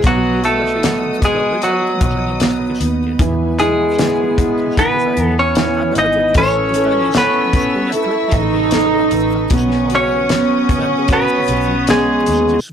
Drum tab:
HH |x-x-x-x-x-x-x-x-|x-x-x-x-x-x-x-x-|x-x-x-x-x-x-x-x-|x-x-x-x-x-x-x-x-|
SD |----o-------o---|----o-------o---|----o-------o---|-o--o-------o---|
BD |o-----o---o-----|o-----o-o-------|o-----o---o-----|o-----o-o-------|